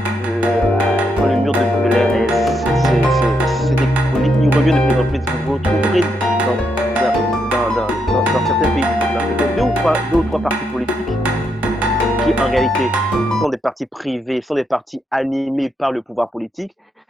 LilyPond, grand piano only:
\new Staff \with { instrumentName = "Grand piano" } { \time 4/4 \key g \minor \tempo 4 = 161 << { r4 <f' bes' d'' f''>8 <d' g' bes' d''>8 <g' bes' d'' g''>4 <f' bes' d'' f''>8 r8 | <f' bes' d'' f''>8 <d' g' bes' d''>8 <g' bes' d'' g''>4 <f' bes' d'' f''>8 r8 <bes' f'' g'' a'' bes''>8 <g' bes' d'' g''>8 | <c'' ees'' g'' c'''>4 <bes' ees'' g'' bes''>8 r4. <ees' bes' c'' ees''>4~ | <ees' bes' c'' ees''>8 <g' c'' ees'' g''>8 r2 <g' c'' ees'' g''>4~ |
<g' c'' ees'' g''>8 <bes' f'' g'' bes''>8 r8 cis''8 d''8 f''8 a''8 d'''8 | c'''8 b''8 bes''8 a''8 bes''8 a''8 g''8 f''8 | g''8 bes'8 d''8 f''8 g''2 | r2. r8 a''8 |
bes''8 d''8 f''8 a''8 bes''8 c'''8 d'''8 b''8 | } \\ { <a bes f'>8 r4 <bes f' a'>4. r4 | r8 <bes f' a'>4. r2 | r4. <bes d' ees'>4. r8 <bes d' ees'>8 | <bes d' ees'>4. r2 r8 |
r8 <a bes f'>2~ <a bes f'>8 <a bes f'>8 r8 | r4. <a bes f'>4. r4 | r8 <g d' f'>2.~ <g d' f'>8 | r4. <a c' fis'>8 r2 |
<a bes f'>8 r2. r8 | } >> }